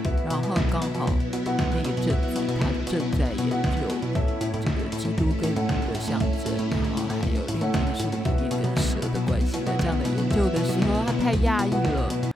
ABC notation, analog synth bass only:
X:1
M:4/4
L:1/16
Q:1/4=117
K:Bdor
V:1 name="Analog synth bass" clef=bass
B,,, z B,, B,, B,,,2 B,, B,, B,,,2 B,, B,, B,,,2 B,, B,, | B,,, z B,, B,, B,,,2 B,, B,, B,,,2 B,, B,, B,,, z B,, B,, | A,,, z A,, A,, A,,,2 A,, A,, A,,,2 A,, A,, A,,,2 A,, A,, | A,,, z A,, A,, A,,,2 A,, A,, A,,, z A,, A,, A,,, z A,, A,, |
B,,, z B,, B,, B,,,2 B,, B,, B,,,2 B,, B,, B,,,2 B,, B,, | B,,, z B,, B,, B,,,2 B,, B,, B,,, z B,, B,, B,,,2 B,, B,, |]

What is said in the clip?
然后刚好那个阵子，他正在研究这个基督跟鱼的象征，然后还有炼金术里面跟蛇的关系的这样的研究的时候，他太讶异了，